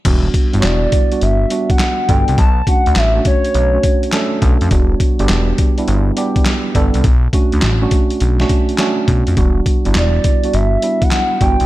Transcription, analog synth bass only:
X:1
M:4/4
L:1/16
Q:"Swing 16ths" 1/4=103
K:Edor
V:1 name="Analog synth bass" clef=bass
E,,,2 z G,,, E,,,2 z2 G,,,2 z4 G,,, =C,, | B,,,2 z D,, A,,,2 z2 B,,,2 z4 B,,, =F,, | E,,,2 z G,,, E,,,2 z2 G,,,2 z4 G,,, =C,, | B,,,2 z D,, A,,,2 z2 B,,,2 z4 B,,, =F,, |
E,,,2 z G,,, E,,,2 z2 G,,,2 z4 G,,, =C,, |]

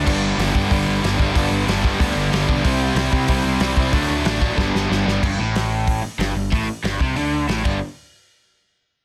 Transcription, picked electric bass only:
X:1
M:4/4
L:1/8
Q:1/4=186
K:G
V:1 name="Picked electric bass" clef=bass
G,,,2 G,,, G,, G,,, G,,, G,,, G,,, | G,,, G,,, G,,,2 D,, G,,, G,,, B,,, | C,,2 C,, C, C,, C,, C,, C,, | D,, D,, A,,,2 G,,, G,,, G,,, G,,, |
G,,, A,,,4 z G,,, G,,, | A,,, z G,,, C,, D,,2 A,,, G,,, | z8 |]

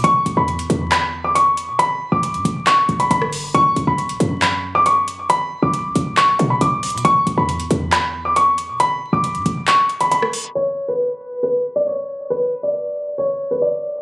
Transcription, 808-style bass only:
X:1
M:4/4
L:1/16
Q:1/4=137
K:Edor
V:1 name="808-style bass" clef=bass
E,,,2 E,,, E,,3 E,,8- E,, B,,- | B,,2 z E,,,2 G,, E,,,4 E,,,2 G,,,4 | B,,,2 B,,, B,,,3 F,,8- F,,2- | F,,2 z B,,,2 C,, B,,,3 ^A,,, B,,2 B,,,3 B,, |
E,,,2 E,,, E,,3 E,,8- E,, B,,- | B,,2 z E,,,2 G,, E,,,2 z8 | z16 | z16 |]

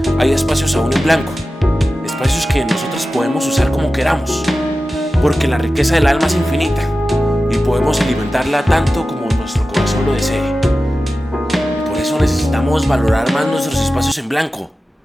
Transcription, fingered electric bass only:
X:1
M:4/4
L:1/16
Q:"Swing 16ths" 1/4=68
K:C#m
V:1 name="Fingered electric bass" clef=bass
F,,,2 F,,,4 z G,,, z8 | C,,6 z E,, D,,2 C,, z E,,2 G,,,2 | A,,,2 A,,,4 z F,,, z4 G,,,4 | C,,6 z ^E,, D,,2 C,, z3 ^E,,,2 |]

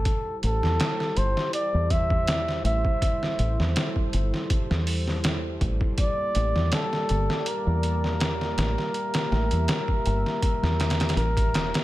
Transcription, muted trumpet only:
X:1
M:4/4
L:1/8
Q:"Swing 16ths" 1/4=81
K:Aphr
V:1 name="Muted trumpet"
A A2 c d e2 e- | e3 z4 z | d2 A2 B4- | B6 B2 |]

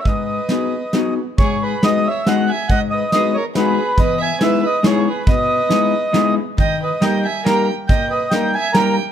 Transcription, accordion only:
X:1
M:3/4
L:1/8
Q:"Swing" 1/4=139
K:G#m
V:1 name="Accordion"
d4- d z | c B d e f g | f d d c B2 | d g e d c B |
d4- d z | =g d g ^g A z | =g d g ^g A z |]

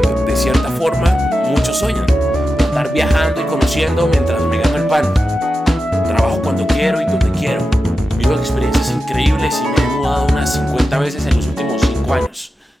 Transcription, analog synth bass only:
X:1
M:4/4
L:1/16
Q:1/4=117
K:Bdor
V:1 name="Analog synth bass" clef=bass
B,,,2 B,,,2 B,, B,, z B,,, C,,2 z2 B,, z B,,, B,,, | D,,2 D,,2 D, D, z D,, D,,2 z3 C,, E,, D,, | E,,2 E,,2 E, E, z F,, G,,2 z2 E, z F,, E,, | F,,2 F,,2 F, F, z F,, F,,2 z3 E,, G,,, A,,, |
B,,,2 B,,,2 B,, B,, z B,,, C,,2 z2 B,, z B,,, B,,, | D,,2 D,,2 D, D, z D,, D,,2 z3 C,, E,, D,, |]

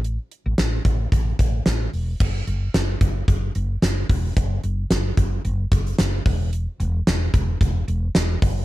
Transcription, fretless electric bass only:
X:1
M:4/4
L:1/16
Q:"Swing 16ths" 1/4=111
K:F#m
V:1 name="Fretless electric bass" clef=bass
A,,,2 z A,,, A,,,2 A,,,2 A,,,2 A,,,2 A,,,2 E,,,2 | F,,,2 F,,,2 F,,,2 F,,,2 F,,,2 F,,,2 F,,,2 E,,,2 | F,,,2 F,,,2 F,,,2 F,,,2 F,,,2 F,,,2 F,,,2 E,,,2- | E,,,2 E,,,2 E,,,2 E,,,2 E,,,2 E,,,2 E,,,2 F,,,2 |]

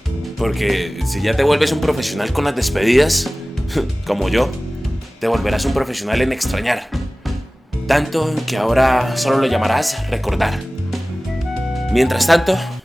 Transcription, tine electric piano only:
X:1
M:4/4
L:1/16
Q:1/4=94
K:F#m
V:1 name="Tine electric piano"
z6 a g f d e2 c B3 | z16 | z [F,B,C] [F,B,C] [F,B,C] z2 [F,B,C] z [F,B,C] z2 [F,B,C] z [F,B,C] z2 | z16 |
z16 |]
V:2 name="Tine electric piano"
[C,F,B,EA]2 [C,F,B,EA]6 z2 [C,F,B,EA]4- [C,F,B,EA] z | [C,F,B,EG]2 [C,F,B,EG]6 z2 [C,F,B,EF]4- [C,F,B,EF] z | z16 | [C,F,B,EA]4 z [C,F,B,EA] [C,F,B,EF]6 z4 |
[C,F,B,EA]4 z [C,F,B,EF] [C,F,B,EF]2 [^D,G,CFB]6 z2 |]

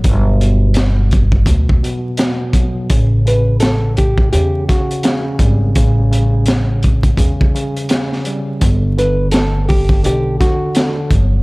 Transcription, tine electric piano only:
X:1
M:4/4
L:1/8
Q:"Swing 16ths" 1/4=84
K:Amix
V:1 name="Tine electric piano" clef=bass
[B,,F,] B,,3 B,, B,, B,, F, | C, C,3 C, C, C, G, | C, C,3 C, C, C, G, | D, D,3 D, D, D, F, |]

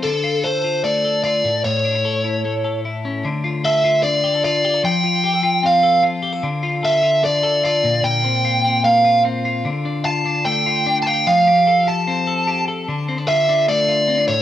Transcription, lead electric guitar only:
X:1
M:4/4
L:1/16
Q:1/4=150
K:Dm
V:1 name="Lead electric guitar"
A4 c4 d4 d4 | ^c12 z4 | z4 e4 d4 d4 | g8 f4 z4 |
z4 e4 d4 d4 | g8 f4 z4 | z4 a4 g4- g3/2 a/2 g2 | f6 a8 z2 |
z4 e4 d6 ^c2 |]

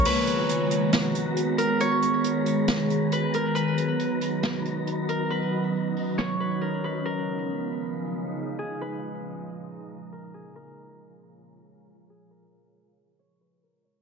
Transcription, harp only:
X:1
M:4/4
L:1/8
Q:1/4=137
K:G#dor
V:1 name="Harp"
B2 z4 z A | c6 B A | B2 z4 z A | B4 c B A B |
A2 z4 z G | B6 A G | A2 z4 z G | A4 c B A c |]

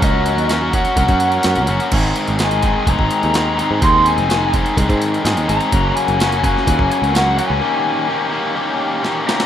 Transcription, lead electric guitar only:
X:1
M:4/4
L:1/8
Q:1/4=127
K:Abmix
V:1 name="Lead electric guitar"
e2 z g4 z | z2 a2 b4 | c' a2 z4 b- | b a2 a2 a g a- |
a6 z b |]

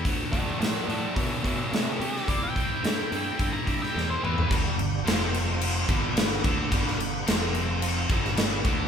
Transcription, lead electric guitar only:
X:1
M:4/4
L:1/16
Q:1/4=108
K:Clyd
V:1 name="Lead electric guitar"
z2 [D_B]2 [DB]2 [DB]2 [A,=F]2 [A,F]2 [A,F]2 G2 | d g8 _b2 g2 c =B2 | [K:Gmix] z16 | z16 |]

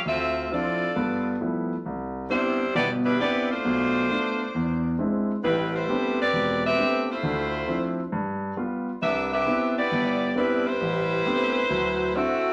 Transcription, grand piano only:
X:1
M:4/4
L:1/8
Q:"Swing" 1/4=134
K:C
V:1 name="Grand piano"
D,,2 [F,CDE] z [G,,B,]2 [F,G,A,B,E] z | C,,2 [B,CDE] z [G,,,B,,]2 [B,CDE] z | [B,,,B,,]2 [A,B,D] z E,,2 [^G,^B,DE] z | [K:Am] [A,,,A,,]2 [A,B,CDG] z E,,,2 [A,B,CDG] z |
[D,,D,]2 [F,CDE] z G,,2 [G,B,F] z | C,,2 [B,CDE] z G,,,2 [B,CDE] z | A,,,2 [A,B,CDG] z [D,,^F,]2 [CDE^F] z |]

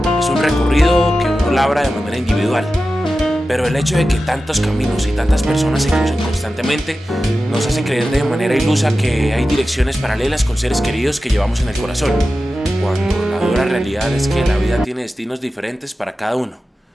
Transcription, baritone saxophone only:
X:1
M:3/4
L:1/16
Q:"Swing" 1/4=133
K:Ebm
V:1 name="Baritone saxophone" clef=bass
F,2 E,2 =D,2 F,4 E,2- | E,2 z6 E,4 | G,2 E,2 E,2 z6 | z4 A,,2 G,,2 A,,2 z2 |
E,2 D,2 E,2 z6 | z4 B,, C, D, =D, E, G,, B,, _D, | =D, _F, G, E, F, ^C, B,, G,, A,, =D,, z2 | z12 |
z8 C,2 =D,2 | D,2 E,2 G,2 =G,2 A,2 F,2 | G,2 B,,2 D,2 F,2 G,2 E,2 |]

